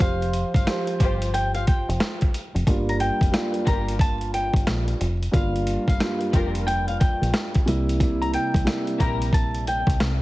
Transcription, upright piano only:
0.00 F3 F4 G4 C5
0.67 F3 F4 G4 C5
2.66 G2 G3 A#3 F4
3.31 G2 G3 A#3 F4
5.31 G2 G3 A#3 F4
6.00 G2 G3 A#3 F4
7.66 C3 G3 A#3 E4
8.00 C3 G3 A#3 E4
8.65 C3 G3 A#3 E4

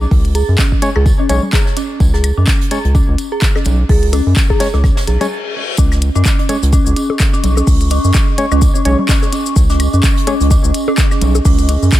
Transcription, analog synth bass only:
0.11 C#2
0.48 F#2
0.96 C#2
1.29 B1
2.00 C#2
2.37 F#2
2.85 C#2
3.08 C#2
3.66 B1
3.89 C#2
4.26 F#2
4.74 C#2
5.07 B1
5.78 C#2
6.15 F#2
6.63 C#2
6.86 C#2
7.44 B1
7.67 C#2
8.04 F#2
8.51 C#2
8.85 B1
9.56 C#2
9.93 F#2
10.40 C#2
10.64 C#2
11.22 B1
11.45 C#2
11.82 F#2

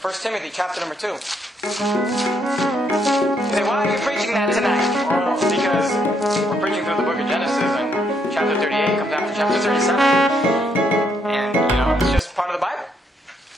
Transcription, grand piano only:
1.80 G#3 G#4
1.95 B3 B4
2.12 G#3 G#4
2.42 B3 B4
2.73 D#4 D#5
2.89 G#3 G#4
3.05 C#4 C#5
3.37 G#3 G#4
3.52 C#4 C#5
3.68 G#4 G#5
3.99 E4 E5
4.32 G#3 G#4
4.47 B3 B4
4.63 G#3 G#4
4.94 B3 B4
5.25 D#4 D#5
5.41 G#3 G#4
5.57 C#4 C#5
5.89 G#3 G#4
6.05 C#4 C#5
6.21 G#4 G#5
6.52 D#4 D#5
6.83 G#3 G#4
6.99 B3 B4
7.14 G#3 G#4
7.46 B3 B4
7.77 D#4 D#5
7.94 G#3 G#4
8.09 C#4 C#5
8.39 G#3 G#4
8.55 C#4 C#5
8.71 G#4 G#5
9.03 E4 E5
9.34 G#3 G#4
9.49 B3 B4
9.65 G#3 G#4
9.97 B3 B4
10.29 D#4 D#5
10.44 E4 G#4 C#5
10.76 E4 G#4 C#5
10.91 E4 G#4 C#5
11.54 E4 G#4 C#5
11.86 B3 B4

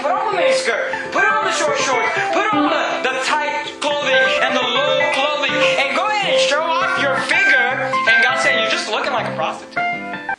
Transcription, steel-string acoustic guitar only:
Already playing: C4 F4 A4 C5
0.16 C4 F4 A4 C5
0.31 D3 F3 C4 F4 A4 C5
0.54 C4 F4 C5
0.68 C4 F4 A4 C5
0.89 C4 F4 A4 C5
1.04 C4 E4 G4 A4
1.26 E4 G4 A4
1.41 C4 E4 G4 A4
1.62 E4 G4 A4
1.77 C4 E4 G4 A4
2.00 E4 G4 A4
2.15 C4 E4 G4 A4
2.37 E4 G4 A4
2.52 C4 E4 G4 A4
2.73 A4
2.89 C4 E4 G4 A4
3.12 E4 G4 A4
3.27 C4 E4 G4 A4
3.49 E4 G4 A4
3.64 C4 E4 G4 A4
3.86 E4 G4 A4
4.01 D3 F3 C4 F4 A4 C5
4.23 C4 F4 A4 C5
4.39 C4 F4 A4 C5
4.60 C4 F4 A4 C5
4.75 D3 F3 C4 F4 A4 C5
4.96 C4 F4 A4 C5
5.12 C4 F4 A4 C5
5.34 C4 F4 A4 C5
5.49 D3 F3 C4 F4 A4 C5
5.71 C4 F4 A4 C5
5.85 C4 F4 A4 C5
6.07 C4 F4 A4 C5
6.21 D3 F3 C4 F4 A4 C5
6.42 C4 F4 A4 C5
6.58 C4 F4 A4 C5
6.81 C4 F4 A4 C5
6.96 C3 G3 A3 C4 E4 A4
7.17 A3 C4 E4 A4
7.32 A3 C4 E4 A4
7.54 A3 C4 E4 A4
7.70 C3 G3 A3 C4 E4 A4
7.92 A3 C4 E4 A4
8.07 A3 C4 A4
8.28 A3 C4 E4 A4
8.44 C3 G3 A3 C4 E4 A4
8.66 A3 C4 E4 A4
8.82 A3 C4 E4 A4
9.03 A3 C4 E4 A4
9.17 C3 G3 A3 C4 E4 A4
9.39 A3 C4 E4 A4
9.55 A3 C4 E4 A4
9.77 A3 C4 E4 A4
9.92 G3 B3 D4 E4 B4
10.14 D4 E4 B4
10.29 B3 D4 E4 B4

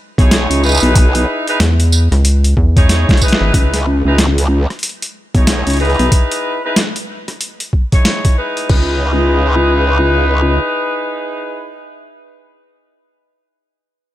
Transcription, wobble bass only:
0.18 B1
0.50 C#2
0.82 B1
3.54 C#2
4.05 C#2
5.34 B1
5.67 C#2
5.99 B1
8.69 C#2

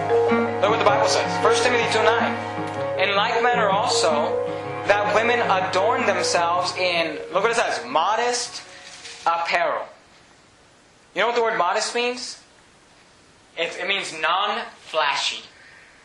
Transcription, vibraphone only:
Already playing: F5
0.09 G#5
0.29 A#4
0.47 D#5
0.66 G#4
0.86 C#5
1.04 A#4
1.24 D#5
1.43 G#4
1.62 D#5
1.80 F5
1.99 G#5
2.18 A#4
2.37 D#5
2.56 G#4
2.75 C#5
2.94 A#4
3.13 D#5
3.32 G#4
3.50 C#5
3.69 D#5
3.89 F5
4.08 A#4
4.27 C#5
4.47 G#4
4.65 B4
4.85 A#4
5.04 C#5
5.22 G#4
5.40 C#5
5.60 D#5
5.79 F5
5.99 A#4
6.17 C#5
6.36 G#4
6.55 B4
6.74 A#4
6.92 C#5
7.11 G#4
7.31 F5
7.50 F#5
7.69 A#5
7.88 C#5
8.08 F5
8.26 A#4
8.45 D#5
8.63 C#5
8.83 F5
9.02 A#4
9.21 F5
9.40 F#5
9.59 A#5
9.78 C#5
9.97 F5
10.16 A#4
10.34 D#5
10.53 C#5
10.73 F5
10.92 A#4

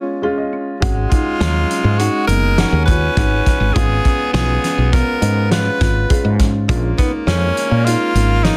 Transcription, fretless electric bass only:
0.82 G#1
1.40 D#2
1.84 G#2
2.28 F#1
2.72 D#2
3.17 G#1
3.60 G#1
3.76 G#1
4.34 B1
4.78 B1
5.22 G#2
5.81 G#1
6.25 G#2
6.69 A#1
7.27 F2
7.71 A#2
8.15 G#1

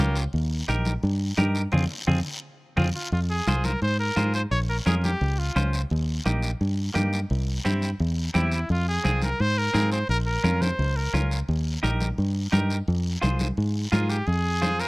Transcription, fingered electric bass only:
0.00 C#2
0.34 D#2
0.69 A#1
1.03 G2
1.38 G2
1.73 F2
2.08 F2
2.78 F2
3.12 F2
3.47 C2
3.82 G#2
4.17 G#2
4.51 A#1
4.87 F2
5.21 C#2
5.56 C#2
5.91 D#2
6.26 A#1
6.61 G2
6.96 G2
7.31 C2
7.65 G2
8.00 E2
8.35 E2
8.70 F2
9.05 C2
9.40 G#2
9.75 G#2
10.09 A#1
10.44 F2
10.79 C#2
11.14 C#2
11.49 D#2
11.83 A#1
12.18 G2
12.53 G2
12.88 F2
13.23 C2
13.58 G#2
13.93 G#2
14.28 F2

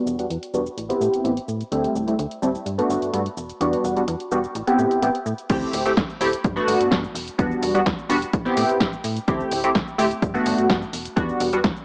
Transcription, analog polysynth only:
Already playing: G3 B3 D4 F#4
0.19 G3 B3 D4 F#4
0.54 G3 B3 D4 F#4
0.89 B3 C4 E4 G4
1.24 B3 C4 E4 G4
1.72 G3 A3 C4 E4
2.07 G3 A3 C4 E4
2.42 G3 A3 C4 E4
2.78 A3 B3 D4 F#4
3.13 A3 B3 D4 F#4
3.60 G3 B3 D4 F#4
3.96 G3 B3 D4 F#4
4.31 G3 B3 D4 F#4
4.67 B3 C4 E4 G4
5.02 B3 C4 E4 G4
5.50 A3 C4 E4 G4
5.86 A3 C4 E4 G4
6.21 A3 C4 E4 G4
6.56 A3 B3 D4 F#4
6.91 A3 B3 D4 F#4
7.38 G3 B3 D4 F#4
7.74 G3 B3 D4 F#4
8.09 G3 B3 D4 F#4
8.45 B3 C4 E4 G4
8.80 B3 C4 E4 G4
9.28 A3 C4 E4 G4
9.64 A3 C4 E4 G4
9.98 A3 C4 E4 G4
10.34 A3 B3 D4 F#4
10.69 A3 B3 D4 F#4
11.16 G3 B3 D4 F#4
11.53 G3 B3 D4 F#4

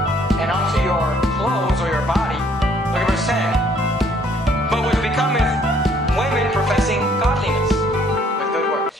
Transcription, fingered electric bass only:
0.07 G1
0.30 G1
0.53 G1
0.76 C2
1.00 C2
1.23 C2
1.46 C3
1.69 C2
1.92 C2
2.15 C2
2.38 C2
2.62 A1
2.84 A1
3.08 A1
3.31 A2
3.54 A1
3.77 A1
4.00 A1
4.24 A1
4.46 D2
4.70 D2
4.93 D2
5.16 D3
5.39 D2
5.63 D2
5.85 D2
6.08 G1
6.54 G1
6.78 G1
7.00 G2
7.24 G1
7.46 G1
7.70 G1
7.93 G1

